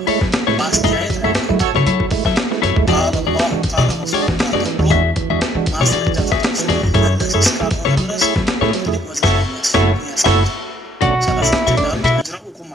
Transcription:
0.07 G#3 A3 E4 A4 C#5, muted upright bass stroke, open hi-hat
0.21 F#3, muted clean electric guitar stroke, kick, snare
0.32 muted clean electric guitar stroke, muted upright bass stroke, snare, closed hi-hat
0.47 A2 G#3 A3 E4 A4 C#5, snare
0.58 F#3, snare, closed hi-hat
0.72 F2 G#3 A3 E4, muted clean electric guitar stroke
0.83 F#2 G#3 A3 E4 A4 E5, kick, closed hi-hat
1.09 F#3, muted clean electric guitar stroke, kick, closed hi-hat
1.23 F#2 G#3 A3 E4 F#4 A4 C#5 E5
1.34 muted clean electric guitar stroke, muted upright bass stroke, snare, closed hi-hat
1.49 F#3 G#3 A3 E4, muted clean electric guitar stroke
1.59 F#4 A4 C#5, kick, closed hi-hat
1.74 C#3 F#3 E4 A4 C#5, snare
1.86 F#3 A3 E4 A4 C#5, closed hi-hat
2.00 F#3, kick
2.11 G#3 A3 E4, muted clean electric guitar stroke, muted upright bass stroke, kick, open hi-hat
2.25 F#3 E4 A4 E5, kick, snare
2.36 muted clean electric guitar stroke, snare, closed hi-hat
2.51 G#3 A3 E4, muted clean electric guitar stroke, snare
2.62 F#2 F#3 E4 A4 C#5, snare, closed hi-hat
2.76 D#2 G#3 A3 E4, muted clean electric guitar stroke, kick
2.88 E2 G#3 D4 F#4 G#4 D5, kick, closed hi-hat
3.13 E3, muted clean electric guitar stroke, kick, closed hi-hat
3.26 E2 G#3 D4 F#4 G#4 D5
3.37 muted upright bass stroke, muted clean electric guitar stroke, snare, closed hi-hat
3.51 E3 G#3 D4 F#4, muted clean electric guitar stroke
3.63 kick, closed hi-hat
3.77 B2 E3 F#4 G#4 D5, snare
3.88 E3 D4 F#4, muted clean electric guitar stroke, closed hi-hat
4.03 E3, muted clean electric guitar stroke
4.13 G#3 D4 F#4 G#4 D5, muted upright bass stroke, open hi-hat
4.28 E3, muted clean electric guitar stroke, kick, snare
4.39 muted upright bass stroke, muted clean electric guitar stroke, snare, closed hi-hat
4.52 F#2 G#3 D4 F#4 G#4 D5, snare
4.64 E3, muted clean electric guitar stroke, snare, closed hi-hat
4.79 D#2 G#3 D4 F#4, muted clean electric guitar stroke
4.90 E2 G#3 D4 F#4 G#4 E5, kick, closed hi-hat
5.16 E3, muted clean electric guitar stroke, kick, closed hi-hat
5.30 E2 G#3 D4 F#4 G#4 E5
5.40 muted upright bass stroke, muted clean electric guitar stroke, snare, closed hi-hat
5.55 E3 G#3 D4 F#4, muted clean electric guitar stroke
5.66 kick, closed hi-hat
5.80 B2 E3 F#4 G#4 D5, snare
5.91 E3 D4 F#4 G#4 D5, closed hi-hat
6.07 E3, kick
6.17 G#3 D4 F#4, muted clean electric guitar stroke, muted upright bass stroke, kick, open hi-hat
6.32 E3 F#4 G#4 E5, kick, snare
6.43 D4 F#4, snare, closed hi-hat
6.58 E3, muted clean electric guitar stroke, snare
6.68 E2 G#3 D4 F#4 G#4 D5, snare, closed hi-hat
6.83 F2, muted clean electric guitar stroke, kick
6.94 F#2 A3 E4 G#4 A4 C#5, kick, closed hi-hat
7.20 F#3, muted clean electric guitar stroke, kick, closed hi-hat
7.34 F#2 A3 E4 G#4 A4 C#5
7.45 muted clean electric guitar stroke, muted upright bass stroke, snare, closed hi-hat
7.60 F#3 A3 E4 G#4, muted clean electric guitar stroke
7.71 kick, closed hi-hat
7.85 C#3 F#3 E4 A4 C#5, snare
7.96 F#3 E4 G#4, muted clean electric guitar stroke, closed hi-hat
8.10 F#3, muted clean electric guitar stroke
8.21 A3 E4 G#4 A4 C#5, muted upright bass stroke, open hi-hat
8.36 F#3, muted clean electric guitar stroke, kick, snare
8.47 muted upright bass stroke, muted clean electric guitar stroke, snare, closed hi-hat
8.61 A2 A3 E4 G#4 A4 C#5, snare
8.73 F#3, snare, closed hi-hat
8.86 F2 A3 E4 G#4, muted clean electric guitar stroke
9.22 F#1 E4 F#4 A4 C#5 E5, kick, snare, crash
9.73 F#1 A3 E4 F#4 A4 C#5, kick, snare
10.24 F#1 A3 E4 F#4 A4 C#5 E5, kick, snare, crash
11.01 B1 A3 C#4 D4 F#4 A4 D5, kick, closed hi-hat
11.16 muted clean electric guitar stroke
11.27 B2 F#3, muted clean electric guitar stroke, kick, closed hi-hat
11.40 B1 A3 C#4 D4 E4 F#4 A4 D5
11.52 C#4 D4, muted upright bass stroke, muted clean electric guitar stroke, snare, closed hi-hat
11.67 B2 F#3 F#4 A4 E5
11.77 A3 C#4 D4, kick, closed hi-hat
11.92 A2, muted clean electric guitar stroke, snare
12.04 B2 E4 F#4 A4 E5, closed hi-hat
12.18 A3 C#4 D4

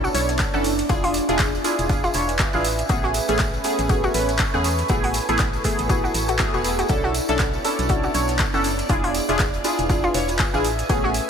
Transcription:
Already playing: B3 C#4 D4 E4 A4 C#5 D5 A5
0.04 F#4, tambourine
0.14 B1 C#4 D4 E4 C#5, closed hi-hat, open hi-hat, tambourine
0.29 snare, closed hi-hat, tambourine
0.39 A4, kick, snare, clap, closed hi-hat, tambourine
0.54 F#1 C#4 D4 E4 A4 F#5, tambourine
0.64 open hi-hat, tambourine
0.79 closed hi-hat, tambourine
0.89 E1 D4 E4 F4 G#4 G#5, kick, closed hi-hat, tambourine
1.04 F4, open hi-hat
1.14 snare, closed hi-hat, open hi-hat, tambourine
1.29 E1 D4 E4 F4 G#4 E5, closed hi-hat, tambourine
1.39 kick, snare, clap, closed hi-hat, tambourine
1.51 B4, closed hi-hat, tambourine
1.64 D4 E4 F4 G#4, closed hi-hat, open hi-hat, tambourine
1.69 G#5
1.79 E1, closed hi-hat, tambourine
1.89 D4 E4 F4 G#4, kick, closed hi-hat, tambourine
2.04 F4, tambourine
2.14 E1 D4 E4 F4 C#5, closed hi-hat, open hi-hat, tambourine
2.29 closed hi-hat, tambourine
2.39 G#4, kick, snare, clap, closed hi-hat, tambourine
2.53 A1 D4 E4 F4 G#4 F5, tambourine
2.64 C#4 A4 B4, closed hi-hat, open hi-hat, tambourine
2.78 closed hi-hat, tambourine
2.89 A1 A3 B3 C#4 F#4 G#4, kick, closed hi-hat, tambourine
3.04 F#4, snare
3.14 closed hi-hat, open hi-hat, tambourine
3.28 A1 A3 B3 C#4 G#4, closed hi-hat, tambourine
3.39 kick, snare, clap, closed hi-hat, tambourine
3.54 tambourine
3.64 A3 B3 C#4 G#4 B5 C#6, closed hi-hat, open hi-hat, tambourine
3.79 A1, closed hi-hat, tambourine
3.89 A3 B3 C#4 F#4 G#4, kick, closed hi-hat, tambourine
4.04 F#4, tambourine
4.14 A1 A3 B3 C#4 B4, closed hi-hat, open hi-hat, tambourine
4.29 snare, closed hi-hat, tambourine
4.39 A4, kick, snare, clap, closed hi-hat, tambourine
4.54 E2 A3 B3 C#4 G#4 F#5, tambourine
4.64 open hi-hat, tambourine
4.79 closed hi-hat, tambourine
4.88 A1 A3 B3 E4 F#4 G#4 A4, kick, closed hi-hat, tambourine
5.04 F#4, open hi-hat
5.09 C#5
5.14 snare, closed hi-hat, open hi-hat, tambourine
5.29 A1 A3 B3 E4 G#4, closed hi-hat, tambourine
5.39 kick, snare, clap, closed hi-hat, tambourine
5.53 closed hi-hat, tambourine
5.64 A3 B3 E4 G#4, kick, closed hi-hat, open hi-hat, tambourine
5.79 A1 A4, closed hi-hat, tambourine
5.89 A3 B3 E4 F#4 G#4, kick, closed hi-hat, tambourine
6.04 F#4, tambourine
6.14 A1, closed hi-hat, open hi-hat, tambourine
6.28 F#4, closed hi-hat, tambourine
6.39 A3 B3 E4 F#4 G#4, kick, snare, clap, closed hi-hat, tambourine
6.54 E1 A3 B3 E4 F#4 G#4, tambourine
6.64 A3 B3 E4 G#4, closed hi-hat, open hi-hat, tambourine
6.79 F#4, closed hi-hat, tambourine
6.88 B1 B3 C#4 D4 E4 F#4 A4 C#5 D5 A5, kick, closed hi-hat, tambourine
7.03 F#4, snare
7.14 closed hi-hat, open hi-hat, tambourine
7.28 B1 C#4 D4 E4 A4, closed hi-hat, tambourine
7.39 kick, snare, clap, closed hi-hat, tambourine
7.44 D4
7.53 tambourine
7.64 C#4 D4 E4 A4, closed hi-hat, open hi-hat, tambourine
7.79 B1, closed hi-hat, tambourine
7.89 C#4 D4 E4 F#4 A4, kick, closed hi-hat, tambourine
8.04 F#4, tambourine
8.14 B1 C#4 D4 E4 C#5, closed hi-hat, open hi-hat, tambourine
8.28 snare, closed hi-hat, tambourine
8.39 A4, kick, snare, clap, closed hi-hat, tambourine
8.54 F#1 C#4 D4 E4 A4 F#5, tambourine
8.64 open hi-hat, tambourine
8.79 closed hi-hat, tambourine
8.89 E1 D4 E4 F4 G#4 G#5, kick, closed hi-hat, tambourine
9.04 F4, open hi-hat
9.14 snare, closed hi-hat, open hi-hat, tambourine
9.29 E1 D4 E4 F4 G#4, closed hi-hat, tambourine
9.33 B4
9.39 kick, snare, clap, closed hi-hat, tambourine
9.52 E5, closed hi-hat, tambourine
9.64 D4 E4 F4 G#4, closed hi-hat, open hi-hat, tambourine
9.69 G#5
9.79 E1, closed hi-hat, tambourine
9.89 D4 E4 F4 G#4, kick, closed hi-hat, tambourine
10.04 F4, tambourine
10.14 E1 D4 E4 F4 C#5, closed hi-hat, open hi-hat, tambourine
10.28 closed hi-hat, tambourine
10.39 G#4, kick, snare, clap, closed hi-hat, tambourine
10.54 A1 D4 E4 F4 G#4 F5, tambourine
10.64 C#4 A4 B4, closed hi-hat, open hi-hat, tambourine
10.79 closed hi-hat, tambourine
10.89 A1 A3 B3 C#4 F#4 G#4, kick, closed hi-hat, tambourine
11.04 F#4, snare
11.14 closed hi-hat, open hi-hat, tambourine

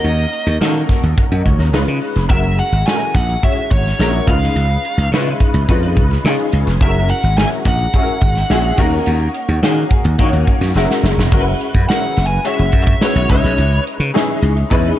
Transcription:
Already playing: A#3 C#4 D#4 F#4 A#4 D#5
0.04 D#2, closed hi-hat
0.18 closed hi-hat
0.33 closed hi-hat
0.47 D#2, closed hi-hat
0.60 D#3 A#3 C#4 D#4 F#4 A4, snare
0.68 A#4
0.75 closed hi-hat
0.89 kick, snare, closed hi-hat
1.03 D#2, closed hi-hat
1.17 A#4 F#5, kick, closed hi-hat
1.31 F#2 F#4 D#5, closed hi-hat
1.45 C#2 C#5, kick, closed hi-hat
1.59 D#2 C#4 A#4, snare, closed hi-hat
1.73 C#2 G#3 C#4 D#4 F4 B4, snare
1.88 C#3, closed hi-hat
2.02 open hi-hat
2.16 F1, snare, closed hi-hat
2.28 F#1 G#3 C#4 E4 F#4 A#4 E5, kick, closed hi-hat
2.44 closed hi-hat
2.58 F#5, closed hi-hat
2.72 G#1, closed hi-hat
2.86 G#3 C#4 E4 F#4 A4 G#5, snare
2.93 A#4
3.00 closed hi-hat
3.15 A#1 F#5, kick, snare, closed hi-hat
3.29 closed hi-hat
3.43 G#3 C#4 E4 F#4 C#5 E5, kick, closed hi-hat
3.57 closed hi-hat
3.71 G#1 C#5, kick, closed hi-hat
3.86 snare, closed hi-hat
3.99 A#1 G#3 C#4 E4 F#4 A#4, snare
4.14 closed hi-hat
4.27 C#2 G#3 C#4 D#4 F4 B4 F5, kick, closed hi-hat
4.42 snare, closed hi-hat
4.55 C#2, closed hi-hat
4.70 closed hi-hat
4.85 closed hi-hat
4.98 C#2, closed hi-hat
5.12 C#3 G#3 C#4 D#4 E4 B4, snare
5.20 F4
5.27 closed hi-hat
5.40 kick, closed hi-hat
5.54 C#2, closed hi-hat
5.69 F2 G#3 C#4 D#4 F4 B4, kick, closed hi-hat
5.83 closed hi-hat
5.97 C#2, kick, closed hi-hat
6.11 snare, closed hi-hat
6.24 C#3 G#3 C#4 D#4 F4 G#4, snare
6.39 closed hi-hat
6.52 C#2, closed hi-hat
6.67 F1, snare, closed hi-hat
6.81 F#1 G#3 C#4 E4 F#4 A#4 E5, kick, closed hi-hat
6.94 closed hi-hat
7.09 F#5, closed hi-hat
7.23 G#1, closed hi-hat
7.38 G#3 C#4 E4 F#4 A#4 G#5, snare
7.51 closed hi-hat
7.65 A#1 F#5, kick, snare, closed hi-hat
7.79 closed hi-hat
7.93 G#3 C#4 E4 F#4 G#4, kick, closed hi-hat
8.02 A#4
8.07 closed hi-hat
8.21 G#1, kick, closed hi-hat
8.35 snare, closed hi-hat
8.50 A#1 G#3 C#4 E4 F#4 G#4, snare
8.63 closed hi-hat
8.77 D#2 A#3 C#4 D#4 F#4 A#4, kick, closed hi-hat
8.91 closed hi-hat
9.06 D#2, closed hi-hat
9.19 closed hi-hat
9.35 closed hi-hat
9.48 D#2, closed hi-hat
9.62 D#3 A#3 C#4 D#4 F#4 G#4, snare
9.76 closed hi-hat
9.91 kick, closed hi-hat
10.04 D#2, closed hi-hat
10.18 D#3 A#3 C#4 D#4 F#4 C#5, kick, closed hi-hat
10.33 D#2, closed hi-hat
10.47 kick, closed hi-hat
10.61 F#2, snare, closed hi-hat
10.75 F#1 G#3 C#4 E4 F#4 A#4, snare
10.91 snare
11.03 F#1, snare
11.18 E1, snare
11.32 F#1 G#3 C#4 E4 F#4 A#4, kick, crash
11.40 B4
11.61 closed hi-hat
11.75 F#2, kick, closed hi-hat
11.88 G#3 C#4 E4 F#4 A#4 F#5, snare
12.02 closed hi-hat
12.17 F#1, snare, closed hi-hat
12.27 G#5, closed hi-hat
12.44 G#3 C#4 E4 F#4 C#5 E5, closed hi-hat
12.58 F#1, closed hi-hat
12.72 F#2, kick, closed hi-hat
12.84 E5, kick, closed hi-hat
13.01 G#3 C#4 E4 F#4 B4 C#5, snare
13.15 B1, closed hi-hat
13.29 C#2 G#3 C#4 D#4 E4 B4 C#5, kick, open hi-hat
13.44 B1, closed hi-hat
13.58 C#2, closed hi-hat
13.87 closed hi-hat
14.00 C#3, closed hi-hat
14.14 G#3 C#4 D#4 E4 G#4, snare
14.29 closed hi-hat
14.42 C#2, closed hi-hat
14.57 closed hi-hat
14.70 E2 G#3 C#4 D#4 E4 B4, kick, closed hi-hat
14.85 closed hi-hat

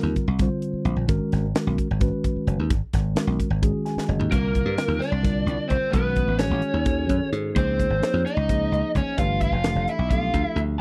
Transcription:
Already playing: D3 G3 C4 F4 A#4
0.03 D#2
0.16 kick, closed hi-hat
0.28 C2
0.39 D3 G3 C4 F4 C5, kick, closed hi-hat
0.62 closed hi-hat
0.73 muted slap bass stroke
0.85 A#1, closed hi-hat
0.96 A#1
1.07 G#1 D#3 G#3 C#4 F#4 A#4, kick, closed hi-hat
1.32 G#1, snare, closed hi-hat
1.54 D#3 G#3 C#4 F#4 A#4, snare, closed hi-hat
1.67 B1
1.78 kick, closed hi-hat
1.91 G#1
1.99 D#3 G#3 C#4 F#4 B4, kick, closed hi-hat
2.24 kick, closed hi-hat
2.36 muted slap bass stroke
2.47 F#1, closed hi-hat
2.59 D#2
2.70 G#1, kick, closed hi-hat
2.93 G#1, kick, snare, closed hi-hat
3.15 D#3 G#3 C#4 F#4 A#4, snare, closed hi-hat
3.27 B1
3.40 kick, closed hi-hat
3.50 G#1
3.62 D#3 G#3 C#4 F#4 G#4, kick, closed hi-hat
3.86 G#5, snare, closed hi-hat
3.97 muted slap bass stroke, snare
4.08 F#1 D#5, mid tom
4.19 D#2, floor tom
4.30 C2 D3 G3 A#3 C4 F4 A#4, kick, closed hi-hat
4.55 kick, closed hi-hat
4.66 G2
4.77 D3 G3 C4 F4 A#4, snare, closed hi-hat
4.88 D#2
4.99 D4 D5, snare, closed hi-hat
5.12 C2
5.21 D3 G3 C4 F4 A#4, kick, snare, closed hi-hat
5.46 C2, closed hi-hat
5.68 C2 C4 C5, kick, closed hi-hat
5.81 muted slap bass stroke
5.91 B1 D#3 G#3 B3 C#4 F#4 B4, kick, closed hi-hat
6.16 kick, closed hi-hat
6.28 A1
6.38 D#3 G#3 C#4 F#4 G#4 C#5, snare, closed hi-hat
6.51 A1
6.62 closed hi-hat
6.74 D#2
6.84 D#3 C#4 F#4 G#4 A4, kick, closed hi-hat
7.09 F#2, kick, closed hi-hat
7.32 G#2, closed hi-hat
7.54 C#2 F3 A#3 D#4 G#4 C5, kick, closed hi-hat
7.58 C4
7.79 kick, closed hi-hat
7.90 G#1
8.00 F3 A#3 D#4 G#4 C#5, snare, closed hi-hat
8.14 F2
8.26 D#4 D#5, closed hi-hat
8.37 C#2
8.47 F3 A#3 D#4 G#4 C5, kick, closed hi-hat
8.72 C#2, closed hi-hat
8.95 C#2 C#4 C#5, kick, closed hi-hat
9.06 muted slap bass stroke
9.17 G1 E3 A3 D4 F4 G4 B4 F5, kick, closed hi-hat
9.41 F4 F5, kick, closed hi-hat
9.52 F1
9.63 E3 A3 D4 G4 A4, snare, closed hi-hat
9.75 F1
9.88 E4 E5, closed hi-hat
9.99 B1
10.10 F3 A3 D4 F4 G4 A4 F5, kick, closed hi-hat
10.34 D2, kick, closed hi-hat
10.45 E4 E5
10.56 D2, closed hi-hat

